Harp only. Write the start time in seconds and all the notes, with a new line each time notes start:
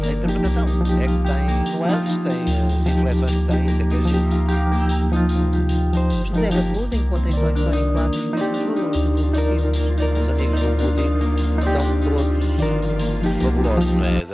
Already playing: C4 D#4
0.02 A#3
0.43 A#3
0.66 D#4
1.06 F4
1.24 G4
1.48 A#3
1.88 D#4
2.06 F4
2.29 G4
3.27 A#3
3.67 A#3
3.91 D#4
4.31 F4
4.48 G4
4.71 A#3
5.12 D#4
5.30 F4
5.53 G4
6.51 A#3
6.91 A#3
7.15 C4
7.55 D4
7.73 D#4
7.95 A#3
8.36 C4
8.53 D4
8.76 D#4
9.75 A#3
10.16 A#3
10.39 C4
10.80 D4
10.97 D#4
11.21 A#3
11.61 C4
11.79 D4
12.02 D#4
13.00 A#3
13.40 A#3
13.63 D#4
14.04 F4